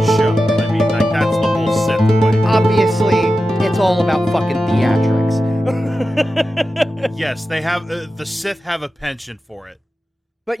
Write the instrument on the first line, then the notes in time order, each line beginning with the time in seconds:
nylon-string guitar
Already playing: A2 E3
0.08 A4
0.18 A4
0.28 E3
0.37 D5
0.48 D5
0.58 D5
0.69 E3
0.80 D5
0.89 D5
1.00 D5
1.10 E3
1.21 C5
1.32 C5
1.43 C5
1.55 E3
1.67 C5
1.76 C5
1.88 C5
1.99 A2
2.09 A4
2.21 A4
2.32 A4
2.43 F3
2.53 A4
2.64 A4
2.77 A4
2.88 F3
3.00 A4
3.12 A4
3.23 A4
3.37 F3
3.49 G4
3.60 G4
3.73 G4
3.87 F3
4.00 F4
4.13 F4
4.27 F4
4.40 F3
4.55 F4
4.68 A2 F4
4.77 E3
4.82 C4 F4
4.89 E4
4.96 A4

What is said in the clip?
show i mean like that's the whole sith way Obviously, it's all about fucking theatrics. yes they have uh, the sith have a penchant for it But